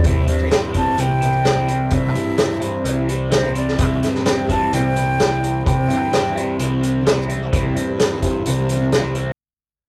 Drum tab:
HH |x-x-x-x-x-x-x-x-|x-x-x-x-x-x-x-x-|x-x-x-x-x-x-x-x-|x-x-x-x-x-x-x-x-|
SD |----o-------o---|----o-------o--o|--ooo-------o---|----o-------o---|
BD |o-----o---------|o---------------|o-----o---------|o---------------|

HH |x-x-x-x-x-x-x-x-|
SD |----o-------o---|
BD |o-----o---------|